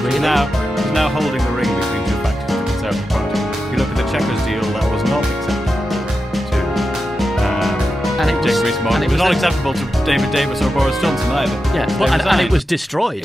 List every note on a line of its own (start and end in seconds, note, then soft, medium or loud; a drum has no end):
0.00 0.32 C#3 medium
0.00 0.14 A#3 medium
0.00 0.14 F4 medium
0.00 0.50 F4 medium
0.00 0.15 G#4 medium
0.00 0.31 G#4 medium
0.00 0.53 G#4 medium
0.00 0.15 C#5 medium
0.00 0.53 C#5 medium
0.00 1.37 F5 medium
0.00 0.53 A#5 medium
0.11 0.47 G#1 medium
0.11 clap loud
0.11 closed hi-hat medium
0.11 tambourine loud
0.34 0.54 A#4 medium
0.34 kick medium
0.34 snare loud
0.34 closed hi-hat medium
0.34 tambourine soft
0.53 0.74 F1 medium
0.53 0.73 A3 medium
0.53 0.73 D#4 medium
0.53 1.36 D#4 medium
0.53 0.73 F4 medium
0.53 1.38 A4 medium
0.53 1.35 A4 medium
0.53 1.20 C5 loud
0.53 0.73 C5 medium
0.53 1.38 D#5 medium
0.53 3.08 C6 medium
0.53 kick loud
0.53 closed hi-hat medium
0.53 tambourine medium
0.77 0.93 A1 medium
0.77 1.11 A3 medium
0.77 1.11 D#4 medium
0.77 1.11 F4 medium
0.77 1.11 D#5 medium
0.77 snare loud
0.77 closed hi-hat medium
0.77 tambourine medium
0.96 1.33 F1 medium
0.96 kick medium
0.96 clap medium
0.96 closed hi-hat medium
0.96 tambourine medium
1.20 1.38 C5 medium
1.20 snare medium
1.20 closed hi-hat medium
1.20 tambourine medium
1.39 1.60 A#1 loud
1.39 2.02 A#2 medium
1.39 1.85 A#3 medium
1.39 3.08 C#4 medium
1.39 1.85 C#4 medium
1.39 1.64 C#4 medium
1.39 1.64 F4 medium
1.39 1.85 G#4 medium
1.39 3.08 A#4 medium
1.39 1.63 A#4 medium
1.39 1.85 C5 medium
1.39 3.08 G#5 medium
1.39 kick loud
1.39 closed hi-hat medium
1.39 tambourine medium
1.63 1.79 C2 medium
1.63 2.25 C#4 medium
1.63 2.25 F4 medium
1.63 2.04 A#4 loud
1.63 snare loud
1.63 closed hi-hat medium
1.63 tambourine medium
1.82 2.19 D#2 medium
1.82 clap loud
1.82 closed hi-hat medium
1.82 tambourine loud
2.06 2.25 G#4 medium
2.06 kick medium
2.06 snare loud
2.06 closed hi-hat medium
2.06 tambourine soft
2.24 2.45 C#2 medium
2.24 3.07 G#3 medium
2.24 3.07 C#4 soft
2.24 2.65 F4 medium
2.24 kick loud
2.24 closed hi-hat medium
2.24 tambourine medium
2.48 2.65 F2 medium
2.48 2.82 A#3 medium
2.48 2.82 C#4 medium
2.48 2.82 G#4 medium
2.48 2.82 A#4 medium
2.48 snare medium
2.48 closed hi-hat medium
2.48 tambourine medium
2.67 2.88 G1 medium
2.67 kick medium
2.67 clap medium
2.67 closed hi-hat medium
2.67 tambourine medium
2.91 3.07 G#1 medium
2.91 snare medium
2.91 closed hi-hat medium
2.91 tambourine medium
3.10 3.31 A1 loud
3.10 3.73 A2 medium
3.10 3.95 A3 medium
3.10 3.56 A3 medium
3.10 3.92 C#4 medium
3.10 3.56 D#4 medium
3.10 3.92 D#4 medium
3.10 3.56 F#4 medium
3.10 3.73 G#4 medium
3.10 3.56 C#5 medium
3.10 3.95 D#5 medium
3.10 3.95 F#5 medium
3.10 5.64 C#6 medium
3.10 kick loud
3.10 closed hi-hat medium
3.10 tambourine medium
3.34 3.50 G#1 medium
3.34 snare loud
3.34 closed hi-hat medium
3.34 tambourine medium
3.52 3.89 F#1 medium
3.52 clap loud
3.52 closed hi-hat medium
3.52 tambourine loud
3.77 3.94 A4 medium
3.77 kick medium
3.77 snare loud
3.77 closed hi-hat medium
3.77 tambourine soft
3.95 4.16 G1 medium
3.95 4.59 G2 medium
3.95 4.15 A#3 medium
3.95 4.77 C#4 medium
3.95 4.15 E4 medium
3.95 4.78 E4 medium
3.95 4.15 G4 medium
3.95 4.62 A#4 medium
3.95 4.80 A#4 medium
3.95 4.15 C#5 medium
3.95 4.80 E5 medium
3.95 4.80 G5 medium
3.95 kick loud
3.95 closed hi-hat medium
3.95 tambourine medium
4.19 4.35 A1 medium
4.19 4.53 A#3 medium
4.19 4.53 E4 medium
4.19 4.53 G4 medium
4.19 4.53 C#5 medium
4.19 snare loud
4.19 closed hi-hat medium
4.19 tambourine medium
4.38 4.59 F#1 medium
4.38 kick medium
4.38 clap medium
4.38 closed hi-hat medium
4.38 tambourine medium
4.62 4.78 G1 medium
4.62 4.81 C5 loud
4.62 snare medium
4.62 closed hi-hat medium
4.62 tambourine medium
4.81 5.02 G#1 loud
4.81 5.44 G#2 medium
4.81 5.27 G#3 medium
4.81 5.27 C#4 medium
4.81 5.05 C#4 medium
4.81 5.27 F4 medium
4.81 5.05 F4 medium
4.81 6.50 G#4 medium
4.81 5.04 A#4 medium
4.81 5.66 C#5 medium
4.81 5.28 C#5 medium
4.81 5.65 F5 medium
4.81 kick loud
4.81 closed hi-hat medium
4.81 tambourine medium
5.05 5.21 C#2 medium
5.05 5.63 C#4 medium
5.05 5.63 F4 medium
5.05 5.45 A#4 loud
5.05 snare loud
5.05 closed hi-hat medium
5.05 tambourine medium
5.23 5.60 A#1 medium
5.23 kick medium
5.23 clap loud
5.23 closed hi-hat medium
5.23 tambourine loud
5.47 5.65 G#4 medium
5.47 kick medium
5.47 snare loud
5.47 closed hi-hat medium
5.47 tambourine medium
5.66 5.87 G#1 medium
5.66 6.30 G#2 medium
5.66 5.86 G#3 medium
5.66 6.48 C4 medium
5.66 5.86 D#4 medium
5.66 6.09 F4 medium
5.66 5.86 F#4 medium
5.66 5.86 C5 medium
5.66 7.78 D#5 medium
5.66 6.51 C6 medium
5.66 kick loud
5.66 closed hi-hat medium
5.66 tambourine medium
5.90 6.06 C2 medium
5.90 6.24 G#3 medium
5.90 6.24 D#4 medium
5.90 6.24 F#4 medium
5.90 5.95 A#4 medium
5.90 snare loud
5.90 closed hi-hat medium
5.90 tambourine medium
5.96 6.26 C5 medium
6.09 6.30 B1 medium
6.09 kick medium
6.09 clap medium
6.09 closed hi-hat medium
6.09 tambourine medium
6.33 6.49 C2 medium
6.33 snare loud
6.33 closed hi-hat medium
6.33 tambourine medium
6.52 6.73 C#2 medium
6.52 6.98 C3 medium
6.52 7.15 C#3 medium
6.52 7.37 C4 medium
6.52 7.34 C4 medium
6.52 6.98 D#4 medium
6.52 6.58 E4 soft
6.52 7.34 F4 medium
6.52 7.15 G#4 medium
6.52 6.98 C5 medium
6.52 7.37 F5 medium
6.52 kick loud
6.52 closed hi-hat medium
6.52 tambourine medium
6.57 7.00 F4 medium
6.76 6.92 C2 medium
6.76 snare loud
6.76 closed hi-hat medium
6.76 tambourine medium
6.94 7.31 A#1 medium
6.94 clap loud
6.94 closed hi-hat medium
6.94 tambourine loud
7.19 7.37 A#4 loud
7.19 kick medium
7.19 snare loud
7.19 closed hi-hat medium
7.19 tambourine medium
7.36 7.58 G#1 medium
7.36 7.77 G#2 medium
7.36 7.57 G#3 medium
7.36 7.57 D#4 medium
7.36 7.85 D#4 medium
7.36 7.85 F#4 medium
7.36 7.57 F#4 medium
7.36 7.80 G#4 medium
7.36 7.85 B4 medium
7.36 7.57 B4 medium
7.36 7.80 F#5 medium
7.36 7.80 B5 medium
7.36 kick loud
7.36 closed hi-hat medium
7.36 tambourine medium
7.61 7.77 B1 medium
7.61 7.80 G#3 medium
7.61 7.78 D#4 medium
7.61 7.80 F#4 medium
7.61 7.80 B4 medium
7.61 snare loud
7.61 closed hi-hat medium
7.61 tambourine soft
7.79 8.16 C#2 loud
7.79 8.20 C#3 medium
7.79 8.15 B3 medium
7.79 8.15 D#4 medium
7.79 8.15 F4 medium
7.79 8.23 B4 medium
7.79 8.15 C#5 medium
7.79 8.22 D#5 medium
7.79 9.92 F5 medium
7.79 8.23 C#6 medium
7.79 kick medium
7.79 clap medium
7.79 closed hi-hat medium
7.79 tambourine medium
8.02 8.20 B4 medium
8.02 snare loud
8.02 closed hi-hat medium
8.02 tambourine medium
8.21 8.44 F#1 loud
8.21 8.69 F#3 medium
8.21 8.68 G#3 medium
8.21 8.47 C#4 medium
8.21 8.68 F4 medium
8.21 8.47 F4 medium
8.21 11.61 G#4 medium
8.21 8.45 A#4 loud
8.21 8.69 A#4 medium
8.21 11.61 C#5 medium
8.21 9.92 A#5 medium
8.21 kick loud
8.21 closed hi-hat medium
8.21 tambourine medium
8.46 8.63 G#1 medium
8.46 9.29 C#4 medium
8.46 9.07 F4 medium
8.46 8.86 A#4 loud
8.46 snare loud
8.46 closed hi-hat medium
8.46 tambourine medium
8.66 9.02 F#1 medium
8.66 clap loud
8.66 closed hi-hat medium
8.66 tambourine loud
8.89 9.08 G#4 medium
8.89 kick medium
8.89 snare loud
8.89 closed hi-hat medium
8.89 tambourine medium
9.08 9.29 G#1 medium
9.08 9.90 G#3 medium
9.08 9.90 A#3 medium
9.08 9.51 F4 medium
9.08 kick loud
9.08 closed hi-hat medium
9.08 tambourine medium
9.32 9.48 F#1 medium
9.32 9.65 G#3 medium
9.32 9.65 F4 medium
9.32 9.65 F#4 medium
9.32 9.66 A#4 medium
9.32 snare loud
9.32 closed hi-hat medium
9.32 tambourine soft
9.50 9.72 F#1 loud
9.50 kick medium
9.50 clap medium
9.50 closed hi-hat medium
9.50 tambourine medium
9.75 9.91 G1 medium
9.75 snare medium
9.75 closed hi-hat medium
9.75 tambourine medium
9.93 10.14 G#1 loud
9.93 10.57 G#2 medium
9.93 10.40 G#3 medium
9.93 10.75 C#4 medium
9.93 10.40 D#4 medium
9.93 10.76 D#4 medium
9.93 10.40 F#4 medium
9.93 10.57 G#4 medium
9.93 10.40 C#5 medium
9.93 11.62 D#5 medium
9.93 kick loud
9.93 closed hi-hat medium
9.93 tambourine medium
10.17 10.34 F#1 medium
10.17 snare loud
10.17 closed hi-hat medium
10.17 tambourine medium
10.36 10.73 C#2 medium
10.36 clap loud
10.36 closed hi-hat medium
10.36 tambourine loud
10.61 10.79 A#4 medium
10.61 kick medium
10.61 snare loud
10.61 closed hi-hat medium
10.61 tambourine medium
10.79 11.00 A#1 medium
10.79 11.61 D#4 medium
10.79 11.02 F#4 medium
10.79 11.04 C5 loud
10.79 kick loud
10.79 closed hi-hat medium
10.79 tambourine medium
11.03 11.19 G#1 medium
11.03 11.36 G#3 medium
11.03 11.61 C#4 medium
11.03 11.36 D#4 medium
11.03 11.61 F#4 medium
11.03 11.36 F#4 medium
11.03 11.46 A#4 loud
11.03 11.36 D#5 medium
11.03 snare loud
11.03 closed hi-hat medium
11.03 tambourine medium
11.21 11.42 B1 medium
11.21 kick medium
11.21 clap medium
11.21 closed hi-hat medium
11.21 tambourine medium
11.45 11.62 C2 medium
11.45 12.60 C4 medium
11.45 12.60 F4 medium
11.45 12.60 G#4 medium
11.45 snare medium
11.45 closed hi-hat medium
11.45 tambourine medium
11.63 11.85 C#2 loud
11.63 12.11 C3 medium
11.63 12.28 C#3 medium
11.63 12.11 D#4 medium
11.63 11.71 E4 medium
11.63 12.60 C5 medium
11.63 12.11 C5 medium
11.63 12.60 D#5 medium
11.63 12.60 F5 medium
11.63 kick loud
11.63 closed hi-hat medium
11.63 tambourine medium
11.70 12.14 F4 medium
11.88 12.05 A#1 medium
11.88 snare loud
11.88 closed hi-hat medium
11.88 tambourine medium
12.07 12.43 C2 medium
12.07 kick medium
12.07 clap loud
12.07 closed hi-hat medium
12.07 tambourine loud
12.31 kick medium
12.31 snare loud
12.31 closed hi-hat medium
12.31 tambourine soft
12.50 12.60 C#2 medium
12.50 kick loud
12.50 closed hi-hat medium
12.50 tambourine medium